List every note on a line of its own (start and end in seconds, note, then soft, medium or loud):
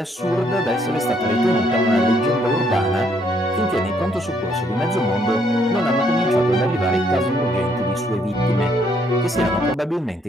0.18 0.64 B2 soft
0.18 0.66 F#4 soft
0.18 0.43 F#4 soft
0.18 0.43 B4 soft
0.18 0.43 D5 soft
0.44 0.68 F#4 soft
0.44 0.68 B4 soft
0.44 0.69 A5 medium
0.69 1.15 B2 soft
0.69 1.21 D4 soft
0.69 0.94 F#4 soft
0.69 0.94 B4 soft
0.69 0.95 G5 soft
0.95 1.20 F#4 soft
0.95 1.20 B4 soft
0.95 1.69 F#5 medium
1.20 1.65 A#2 medium
1.20 1.45 E4 soft
1.20 3.19 F#4 medium
1.20 1.45 C#5 soft
1.46 1.70 E4 soft
1.46 1.70 C#5 soft
1.71 2.15 A#2 medium
1.71 1.95 E4 soft
1.71 1.95 C#5 soft
1.71 1.96 E5 medium
1.95 2.21 E4 soft
1.95 2.21 C#5 soft
1.95 2.21 F#5 medium
2.20 2.68 B2 soft
2.20 2.68 D4 soft
2.20 2.68 B4 soft
2.20 2.45 D5 medium
2.46 2.71 A5 medium
2.71 3.23 G2 soft
2.71 3.22 E4 soft
2.71 3.22 B4 soft
2.71 2.97 G5 medium
2.97 3.23 E5 soft
3.22 3.73 F#2 soft
3.22 3.73 F#4 soft
3.22 3.73 B4 soft
3.22 3.98 C#5 soft
3.22 3.73 F#5 soft
3.74 4.05 F#2 soft
3.74 3.82 F#4 soft
3.74 4.05 A#4 soft
3.74 3.87 E5 soft
3.87 4.00 D5 soft
4.00 4.12 C#5 soft
4.12 4.25 E5 soft
4.24 5.22 B2 soft
4.24 4.72 F#4 soft
4.24 5.72 B4 soft
4.24 4.50 D5 soft
4.50 4.58 A5 medium
4.75 5.26 D4 soft
4.75 5.23 B4 soft
4.75 5.01 G5 soft
5.01 5.77 F#5 medium
5.26 6.27 A#2 soft
5.26 5.76 C#4 soft
5.26 5.34 C#5 soft
5.51 5.76 A#4 soft
5.77 6.26 C#4 soft
5.77 6.27 C#5 medium
5.77 6.27 C#5 soft
5.77 6.02 E5 medium
6.02 6.27 F#5 medium
6.27 6.76 B2 soft
6.27 6.77 D4 soft
6.27 7.28 F#4 soft
6.27 7.27 F#4 medium
6.27 6.52 D5 medium
6.52 6.60 G5 medium
6.77 7.29 F#2 soft
6.77 7.28 C#4 soft
6.77 7.15 F#5 medium
7.16 7.29 C#5 soft
7.29 8.11 B2 soft
7.29 8.13 D4 soft
7.29 8.11 F#4 soft
7.29 7.81 B4 soft
7.29 8.05 D5 soft
8.32 8.76 B1 soft
8.32 8.78 B2 soft
8.32 8.57 D4 medium
8.32 8.57 B4 soft
8.32 8.57 D5 soft
8.32 8.57 F#5 soft
8.58 8.84 A4 medium
8.58 8.83 B4 soft
8.58 8.83 D5 soft
8.58 8.84 F#5 soft
8.84 9.29 B2 soft
8.84 9.10 G4 medium
8.84 9.09 B4 soft
8.84 9.09 D5 soft
8.84 9.09 F#5 soft
9.09 9.17 F#4 medium
9.09 9.35 B4 soft
9.09 9.35 D5 soft
9.09 9.35 F#5 soft
9.34 9.74 A#1 soft
9.34 9.74 A#2 soft
9.34 9.60 E4 medium
9.34 9.59 C#5 soft
9.34 9.59 F#5 soft
9.60 9.68 D4 medium
9.60 9.74 C#5 soft
9.60 9.74 F#5 soft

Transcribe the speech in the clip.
assurda da essere stata ritenuta una leggenda urbana finché nei pronto soccorso di mezzo mondo non hanno cominciato ad arrivare casi urgenti di sue vittime, che si erano probabilmente